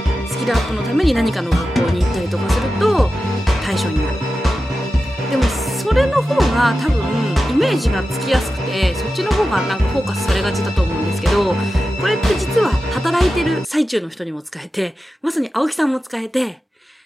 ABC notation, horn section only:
X:1
M:4/4
L:1/16
Q:1/4=123
K:Gdor
V:1 name="Horn section"
z12 [G,B,EB] z [G,B,EB]2 | z16 | z16 | z16 |
z8 z3 [G,B,EB] z2 [G,B,EB]2 | z16 | z16 |]